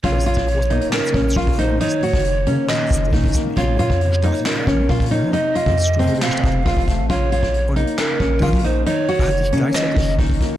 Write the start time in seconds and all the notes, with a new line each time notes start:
0.04 A#1 C#3 F4 C#5, kick, closed hi-hat
0.26 F4, closed hi-hat
0.37 A#1, kick, closed hi-hat
0.48 closed hi-hat
0.70 A#3 D#4, closed hi-hat
0.81 closed hi-hat
0.92 C#3 A#4, snare, clap
1.14 A#1 C#4, kick
1.36 A#1 C#4 F4, kick, closed hi-hat
1.42 closed hi-hat
1.47 kick, closed hi-hat
1.53 closed hi-hat
1.58 A#3 D#4 C5, closed hi-hat
1.80 D#3 D#4 C#5, closed hi-hat
2.02 F#4, closed hi-hat, open hi-hat
2.08 closed hi-hat
2.13 F#1, kick, closed hi-hat
2.19 closed hi-hat
2.24 closed hi-hat
2.46 C#3 A#3 C#4, closed hi-hat
2.69 D#3 D#5, snare, clap
2.91 F#1, kick
3.13 F#1 C#4 D#4, kick, closed hi-hat
3.20 kick, closed hi-hat
3.28 closed hi-hat
3.35 A#3, kick, closed hi-hat
3.57 A#1 C#3 F4 C#5, kick, closed hi-hat
3.79 A#2 F4, closed hi-hat
3.90 F2, kick, closed hi-hat
4.01 closed hi-hat
4.23 A#3 D#4, closed hi-hat
4.34 closed hi-hat
4.45 C#3 A#4, snare, clap
4.67 A#1 C#4, kick
4.89 A#2 C#4 F4, kick, closed hi-hat
4.95 closed hi-hat
5.00 kick, closed hi-hat
5.06 closed hi-hat
5.11 A#3 D#4 C#5, closed hi-hat
5.22 F3
5.33 C3 D#4 D#5, closed hi-hat
5.55 F4, closed hi-hat, open hi-hat
5.66 F2, kick
5.77 closed hi-hat
5.99 A3 C4, closed hi-hat
6.07 closed hi-hat
6.14 closed hi-hat
6.22 C3 F5, snare, clap
6.44 F1, kick
6.66 F1 C4 F4, kick, closed hi-hat
6.73 kick, closed hi-hat
6.80 closed hi-hat
6.88 A3, kick, closed hi-hat
6.99 A1
7.10 A#1 C#3 F4 C#5, kick, closed hi-hat
7.32 F4, closed hi-hat
7.43 A#1, kick, closed hi-hat
7.54 closed hi-hat
7.76 A#3 D#4, closed hi-hat
7.87 closed hi-hat
7.98 C#3 A#4, snare, clap
8.20 A#1 C#4, kick
8.42 A#1 C#4 F4, kick, closed hi-hat
8.48 closed hi-hat
8.53 kick, closed hi-hat
8.59 closed hi-hat
8.64 A#3 D#4 C5, closed hi-hat
8.86 D#3 D#4 C#5, closed hi-hat
9.08 F#4, closed hi-hat, open hi-hat
9.14 closed hi-hat
9.19 F#1, kick, closed hi-hat
9.25 closed hi-hat
9.30 closed hi-hat
9.52 C#3 A#3 C#4, closed hi-hat
9.75 D#3 D#5, snare, clap
9.97 F#1, kick
10.19 F#1 C#4 D#4, kick, closed hi-hat
10.26 kick, closed hi-hat
10.33 closed hi-hat
10.41 A#3, kick, closed hi-hat